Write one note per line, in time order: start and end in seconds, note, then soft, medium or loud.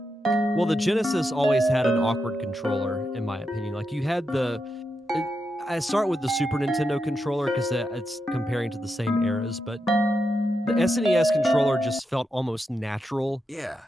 0.00 0.10 A#3 medium
0.00 0.22 A#4 soft
0.00 0.22 C5 medium
0.25 0.89 G#3 medium
0.25 1.79 G#4 soft
0.25 1.40 F5 medium
1.04 1.68 C4 medium
1.44 1.82 D#5 medium
1.84 2.49 A#3 medium
1.84 2.61 G4 soft
1.84 2.61 C#5 medium
2.65 3.30 C4 soft
2.65 4.24 G4 soft
2.65 4.24 C5 medium
3.48 4.12 F4 soft
4.28 4.93 C4 soft
4.28 5.06 C5 soft
5.09 5.74 F4 soft
5.09 7.45 C5 soft
5.09 6.26 G#5 medium
5.89 6.53 C#4 soft
6.28 6.67 G5 medium
6.68 7.32 D#4 soft
6.68 7.45 F5 medium
7.47 8.11 F4 medium
7.47 9.82 C5 medium
8.28 8.90 C#4 medium
9.07 9.71 A#3 medium
9.87 10.50 G#3 medium
9.87 10.62 C5 soft
9.87 11.02 F5 medium
10.67 11.30 A#3 medium
10.67 11.42 C#5 soft
11.06 11.44 D#5 medium
11.45 11.99 C4 medium
11.45 11.99 C5 soft
11.45 11.99 E5 medium